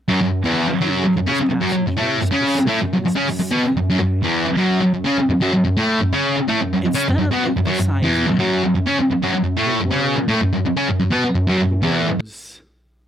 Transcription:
0.08 0.19 F#2 loud
0.08 0.20 F#3 loud
0.22 0.40 F#2 medium
0.44 0.67 E2 medium
0.44 0.67 E3 loud
0.69 muted distorted electric guitar stroke medium
0.81 1.03 F#2 medium
0.81 1.03 F#3 loud
1.05 muted distorted electric guitar stroke medium
1.17 1.27 F#2 medium
1.26 1.37 C#3 medium
1.26 1.38 C#4 loud
1.39 muted distorted electric guitar stroke medium
1.50 muted distorted electric guitar stroke medium
1.61 1.72 F#2 loud
1.61 1.73 F#3 medium
1.73 muted distorted electric guitar stroke medium
1.87 1.98 F#2 medium
1.97 2.20 A2 loud
1.97 2.20 A3 loud
2.21 2.32 F#2 medium
2.31 2.55 C#3 medium
2.31 2.55 C#4 medium
2.55 muted distorted electric guitar stroke medium
2.67 2.78 A2 medium
2.67 2.79 A3 loud
2.81 2.92 F#2 medium
2.93 3.04 F#2 medium
3.05 muted distorted electric guitar stroke medium
3.15 3.26 C#3 medium
3.15 3.27 C#4 medium
3.28 3.38 F#2 medium
3.39 3.51 F#2 medium
3.51 3.62 B2 loud
3.51 3.62 B3 medium
3.63 muted distorted electric guitar stroke medium
3.77 3.87 F#2 medium
3.90 3.98 F#2 loud
3.90 3.99 F#3 loud
4.00 4.18 F#2 medium
4.23 4.45 E2 medium
4.23 4.46 E3 loud
4.47 muted distorted electric guitar stroke medium
4.57 4.80 F#2 loud
4.57 4.81 F#3 loud
4.82 muted distorted electric guitar stroke medium
4.94 5.05 F#2 medium
5.05 5.16 C#3 medium
5.05 5.16 C#4 medium
5.18 muted distorted electric guitar stroke medium
5.30 muted distorted electric guitar stroke medium
5.41 5.52 F#2 medium
5.41 5.52 F#3 loud
5.54 muted distorted electric guitar stroke medium
5.65 5.76 F#2 medium
5.77 5.99 A2 medium
5.77 6.00 A3 loud
6.00 6.11 F#2 medium
6.12 6.35 C#3 loud
6.12 6.36 C#4 loud
6.36 muted distorted electric guitar stroke medium
6.48 6.59 A2 medium
6.48 6.59 A3 loud
6.61 6.72 F#2 medium
6.73 6.84 F#2 medium
6.85 muted distorted electric guitar stroke medium
6.94 7.06 C#3 medium
6.94 7.06 C#4 medium
7.08 7.17 F#2 medium
7.18 7.30 F#2 medium
7.32 7.42 B2 medium
7.32 7.43 B3 medium
7.43 muted distorted electric guitar stroke medium
7.57 7.65 F#2 medium
7.66 7.77 F#2 medium
7.66 7.78 F#3 loud
7.79 7.97 F#2 medium
8.03 8.25 E2 medium
8.03 8.26 E3 medium
8.27 muted distorted electric guitar stroke medium
8.39 8.61 F#2 loud
8.39 8.62 F#3 loud
8.64 muted distorted electric guitar stroke medium
8.75 8.86 F#2 medium
8.86 8.97 C#3 medium
8.86 8.97 C#4 medium
9.00 muted distorted electric guitar stroke medium
9.11 muted distorted electric guitar stroke medium
9.23 9.33 F#2 medium
9.23 9.33 F#3 loud
9.34 muted distorted electric guitar stroke medium
9.44 9.56 F#2 medium
9.57 9.80 A2 loud
9.57 9.80 A3 loud
9.80 9.92 F#2 medium
9.91 10.15 C#3 medium
9.91 10.15 C#4 medium
10.16 muted distorted electric guitar stroke medium
10.28 10.39 A2 medium
10.28 10.40 A3 loud
10.41 10.52 F#2 medium
10.53 10.65 F#2 medium
10.66 muted distorted electric guitar stroke medium
10.76 10.88 C#3 medium
10.76 10.88 C#4 loud
10.88 10.98 F#2 medium
11.00 11.12 F#2 medium
11.11 11.23 B2 medium
11.11 11.23 B3 loud
11.24 muted distorted electric guitar stroke medium
11.35 11.46 F#2 medium
11.47 11.57 F#2 loud
11.47 11.60 F#3 loud
11.58 11.78 F#2 medium
11.82 12.06 E2 medium
11.82 12.07 E3 loud
12.08 muted distorted electric guitar stroke medium

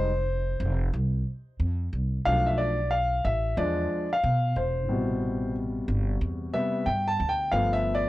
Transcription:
0.00 0.57 F1 loud
0.00 0.78 C5 loud
0.60 0.88 F1 loud
0.93 1.21 C2 loud
1.60 1.87 F2 medium
1.93 2.20 C2 loud
2.25 3.21 B1 loud
2.25 2.73 F3 medium
2.25 2.73 A3 soft
2.25 2.73 D4 medium
2.25 2.47 F5 loud
2.46 2.58 E5 medium
2.58 2.92 D5 loud
2.91 3.25 F5 loud
3.25 3.52 A1 loud
3.25 3.55 E5 loud
3.57 3.85 E2 loud
3.57 4.05 F3 medium
3.57 4.05 G#3 medium
3.57 4.05 D4 medium
3.57 4.14 D5 medium
4.13 4.58 F5 loud
4.24 4.51 B2 loud
4.56 4.88 E1 medium
4.56 5.51 C5 medium
4.88 5.84 A1 loud
4.88 7.49 B2 medium
4.88 6.52 C3 medium
4.88 6.52 G3 medium
5.88 6.16 G1 loud
6.21 6.49 E2 medium
6.53 6.83 C3 medium
6.53 6.83 G3 soft
6.53 6.84 B3 medium
6.53 6.88 E5 loud
6.86 7.14 G2 medium
6.86 7.09 G5 loud
7.08 7.31 A5 loud
7.20 7.48 D2 medium
7.29 7.53 G5 loud
7.52 8.09 G1 loud
7.52 8.09 F3 medium
7.52 8.09 A3 soft
7.52 8.09 B3 medium
7.52 7.73 F5 loud
7.73 7.97 E5 loud
7.95 8.09 D5 loud

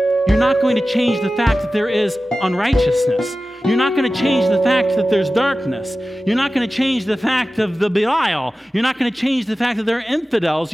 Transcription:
0.00 1.43 F#4 soft
0.00 0.28 C#5 loud
0.00 1.07 E5 soft
0.29 0.99 F#3 medium
0.29 0.68 C#5 medium
0.29 kick medium
0.69 1.08 B4 medium
1.08 1.47 G#4 loud
1.47 2.21 C#3 medium
1.47 2.30 D5 medium
1.47 kick medium
1.89 2.73 B4 soft
2.31 2.73 F5 loud
2.73 3.54 C#4 medium
2.73 3.18 B4 loud
2.73 kick medium
3.19 3.63 F4 loud
3.64 4.10 F#4 loud
4.10 7.72 F#2 medium
4.15 7.77 F#3 medium
4.19 7.81 E4 medium
4.24 7.86 A4 medium
4.29 7.91 C#5 medium

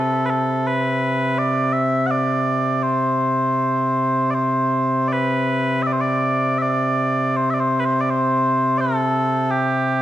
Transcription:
0.00 10.01 C3 medium
0.00 10.01 C4 medium
0.00 0.26 A4 medium
0.26 0.30 B4 medium
0.30 0.67 A4 medium
0.67 1.38 B4 medium
1.38 1.73 D5 medium
1.73 2.07 E5 medium
2.07 2.11 F#5 medium
2.11 2.83 D5 medium
2.83 4.30 C5 medium
4.30 5.08 C5 medium
4.30 4.34 D5 medium
5.08 5.12 D5 medium
5.12 5.83 B4 medium
5.83 5.87 E5 medium
5.87 5.92 D5 medium
5.92 6.01 C5 medium
6.01 6.58 D5 medium
6.58 7.36 D5 medium
6.58 6.62 E5 medium
7.36 7.50 C5 medium
7.50 7.60 D5 soft
7.50 7.54 E5 soft
7.60 7.80 C5 medium
7.80 7.85 B4 soft
7.85 8.01 C5 medium
8.01 8.10 D5 medium
8.10 8.78 C5 medium
8.78 9.51 A4 medium
8.78 8.81 D5 medium
9.51 10.01 G4 medium

